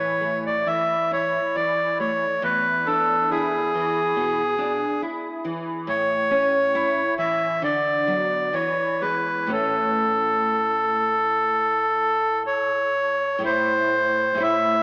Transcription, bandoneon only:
0, 0, Header, 1, 2, 480
1, 0, Start_track
1, 0, Key_signature, 3, "major"
1, 0, Tempo, 884956
1, 1316, Time_signature, 4, 2, 24, 8
1, 1795, Tempo, 863309
1, 4195, Tempo, 921659
1, 4675, Tempo, 983607
1, 7075, Tempo, 950872
1, 7759, End_track
2, 0, Start_track
2, 0, Title_t, "Bandoneon"
2, 0, Program_c, 0, 23
2, 0, Note_on_c, 0, 73, 43
2, 239, Note_off_c, 0, 73, 0
2, 251, Note_on_c, 0, 74, 42
2, 363, Note_on_c, 0, 76, 50
2, 368, Note_off_c, 0, 74, 0
2, 604, Note_off_c, 0, 76, 0
2, 613, Note_on_c, 0, 73, 47
2, 844, Note_on_c, 0, 74, 51
2, 847, Note_off_c, 0, 73, 0
2, 1075, Note_off_c, 0, 74, 0
2, 1082, Note_on_c, 0, 73, 47
2, 1318, Note_off_c, 0, 73, 0
2, 1323, Note_on_c, 0, 71, 52
2, 1553, Note_on_c, 0, 69, 48
2, 1559, Note_off_c, 0, 71, 0
2, 1792, Note_off_c, 0, 69, 0
2, 1794, Note_on_c, 0, 68, 46
2, 2744, Note_off_c, 0, 68, 0
2, 3227, Note_on_c, 0, 73, 61
2, 3927, Note_off_c, 0, 73, 0
2, 3949, Note_on_c, 0, 76, 59
2, 4195, Note_off_c, 0, 76, 0
2, 4200, Note_on_c, 0, 74, 53
2, 4669, Note_on_c, 0, 73, 51
2, 4677, Note_off_c, 0, 74, 0
2, 4904, Note_on_c, 0, 71, 44
2, 4907, Note_off_c, 0, 73, 0
2, 5148, Note_off_c, 0, 71, 0
2, 5150, Note_on_c, 0, 69, 52
2, 6569, Note_off_c, 0, 69, 0
2, 6586, Note_on_c, 0, 73, 49
2, 7054, Note_off_c, 0, 73, 0
2, 7068, Note_on_c, 0, 72, 60
2, 7559, Note_off_c, 0, 72, 0
2, 7559, Note_on_c, 0, 76, 63
2, 7759, Note_off_c, 0, 76, 0
2, 7759, End_track
0, 0, End_of_file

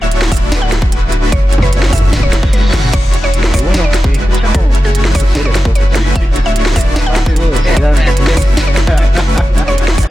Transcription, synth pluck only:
0, 0, Header, 1, 2, 480
1, 0, Start_track
1, 0, Key_signature, 3, "minor"
1, 0, Tempo, 402685
1, 1578, Time_signature, 4, 2, 24, 8
1, 12011, End_track
2, 0, Start_track
2, 0, Title_t, "Synth pluck"
2, 0, Program_c, 0, 84
2, 18, Note_on_c, 0, 76, 93
2, 301, Note_off_c, 0, 76, 0
2, 375, Note_on_c, 0, 76, 92
2, 660, Note_off_c, 0, 76, 0
2, 735, Note_on_c, 0, 78, 90
2, 925, Note_off_c, 0, 78, 0
2, 1576, Note_on_c, 0, 73, 99
2, 1860, Note_off_c, 0, 73, 0
2, 1936, Note_on_c, 0, 71, 92
2, 2221, Note_off_c, 0, 71, 0
2, 2296, Note_on_c, 0, 76, 94
2, 2581, Note_off_c, 0, 76, 0
2, 2657, Note_on_c, 0, 73, 92
2, 2941, Note_off_c, 0, 73, 0
2, 3018, Note_on_c, 0, 71, 94
2, 3396, Note_off_c, 0, 71, 0
2, 3497, Note_on_c, 0, 73, 100
2, 3781, Note_off_c, 0, 73, 0
2, 3860, Note_on_c, 0, 73, 91
2, 4142, Note_off_c, 0, 73, 0
2, 4219, Note_on_c, 0, 73, 95
2, 4502, Note_off_c, 0, 73, 0
2, 4578, Note_on_c, 0, 74, 88
2, 4767, Note_off_c, 0, 74, 0
2, 5421, Note_on_c, 0, 69, 95
2, 5703, Note_off_c, 0, 69, 0
2, 5780, Note_on_c, 0, 68, 92
2, 6063, Note_off_c, 0, 68, 0
2, 6140, Note_on_c, 0, 73, 95
2, 6422, Note_off_c, 0, 73, 0
2, 6501, Note_on_c, 0, 73, 97
2, 6783, Note_off_c, 0, 73, 0
2, 6859, Note_on_c, 0, 73, 95
2, 7237, Note_off_c, 0, 73, 0
2, 7335, Note_on_c, 0, 76, 103
2, 7620, Note_off_c, 0, 76, 0
2, 7698, Note_on_c, 0, 76, 94
2, 7982, Note_off_c, 0, 76, 0
2, 8058, Note_on_c, 0, 76, 97
2, 8341, Note_off_c, 0, 76, 0
2, 8420, Note_on_c, 0, 78, 91
2, 8608, Note_off_c, 0, 78, 0
2, 9260, Note_on_c, 0, 73, 96
2, 9543, Note_off_c, 0, 73, 0
2, 9620, Note_on_c, 0, 71, 90
2, 9902, Note_off_c, 0, 71, 0
2, 9979, Note_on_c, 0, 73, 93
2, 10262, Note_off_c, 0, 73, 0
2, 10338, Note_on_c, 0, 73, 99
2, 10621, Note_off_c, 0, 73, 0
2, 10697, Note_on_c, 0, 76, 94
2, 11076, Note_off_c, 0, 76, 0
2, 11176, Note_on_c, 0, 73, 102
2, 11460, Note_off_c, 0, 73, 0
2, 11538, Note_on_c, 0, 73, 94
2, 11821, Note_off_c, 0, 73, 0
2, 11897, Note_on_c, 0, 73, 94
2, 12011, Note_off_c, 0, 73, 0
2, 12011, End_track
0, 0, End_of_file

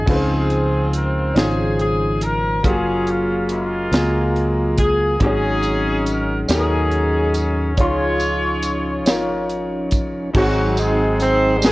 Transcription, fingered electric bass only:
0, 0, Header, 1, 2, 480
1, 0, Start_track
1, 0, Key_signature, -5, "major"
1, 0, Tempo, 855798
1, 42, Time_signature, 6, 3, 24, 8
1, 6571, End_track
2, 0, Start_track
2, 0, Title_t, "Fingered electric bass"
2, 0, Program_c, 0, 33
2, 42, Note_on_c, 0, 37, 74
2, 740, Note_off_c, 0, 37, 0
2, 761, Note_on_c, 0, 32, 83
2, 1482, Note_off_c, 0, 32, 0
2, 1482, Note_on_c, 0, 30, 80
2, 2180, Note_off_c, 0, 30, 0
2, 2197, Note_on_c, 0, 37, 74
2, 2897, Note_off_c, 0, 37, 0
2, 2920, Note_on_c, 0, 32, 81
2, 3619, Note_off_c, 0, 32, 0
2, 3641, Note_on_c, 0, 39, 73
2, 4363, Note_off_c, 0, 39, 0
2, 4363, Note_on_c, 0, 37, 81
2, 5081, Note_off_c, 0, 37, 0
2, 5081, Note_on_c, 0, 32, 77
2, 5779, Note_off_c, 0, 32, 0
2, 5804, Note_on_c, 0, 32, 80
2, 6571, Note_off_c, 0, 32, 0
2, 6571, End_track
0, 0, End_of_file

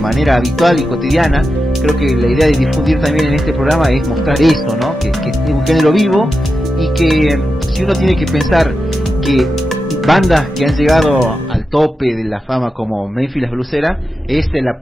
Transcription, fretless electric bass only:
0, 0, Header, 1, 2, 480
1, 0, Start_track
1, 0, Tempo, 652174
1, 907, Time_signature, 4, 2, 24, 8
1, 8486, End_track
2, 0, Start_track
2, 0, Title_t, "Fretless electric bass"
2, 0, Program_c, 0, 35
2, 83, Note_on_c, 0, 36, 80
2, 384, Note_off_c, 0, 36, 0
2, 805, Note_on_c, 0, 36, 97
2, 1709, Note_off_c, 0, 36, 0
2, 1769, Note_on_c, 0, 36, 92
2, 1842, Note_off_c, 0, 36, 0
2, 1862, Note_on_c, 0, 36, 97
2, 2106, Note_off_c, 0, 36, 0
2, 2106, Note_on_c, 0, 40, 98
2, 2343, Note_off_c, 0, 40, 0
2, 2343, Note_on_c, 0, 36, 75
2, 3266, Note_off_c, 0, 36, 0
2, 3688, Note_on_c, 0, 36, 96
2, 3761, Note_off_c, 0, 36, 0
2, 3925, Note_on_c, 0, 36, 85
2, 4225, Note_off_c, 0, 36, 0
2, 4647, Note_on_c, 0, 36, 97
2, 5551, Note_off_c, 0, 36, 0
2, 5608, Note_on_c, 0, 36, 97
2, 5681, Note_off_c, 0, 36, 0
2, 5704, Note_on_c, 0, 36, 97
2, 5944, Note_off_c, 0, 36, 0
2, 5944, Note_on_c, 0, 41, 100
2, 6187, Note_off_c, 0, 41, 0
2, 6187, Note_on_c, 0, 36, 73
2, 7108, Note_off_c, 0, 36, 0
2, 7530, Note_on_c, 0, 36, 98
2, 7602, Note_off_c, 0, 36, 0
2, 8009, Note_on_c, 0, 36, 90
2, 8082, Note_off_c, 0, 36, 0
2, 8486, End_track
0, 0, End_of_file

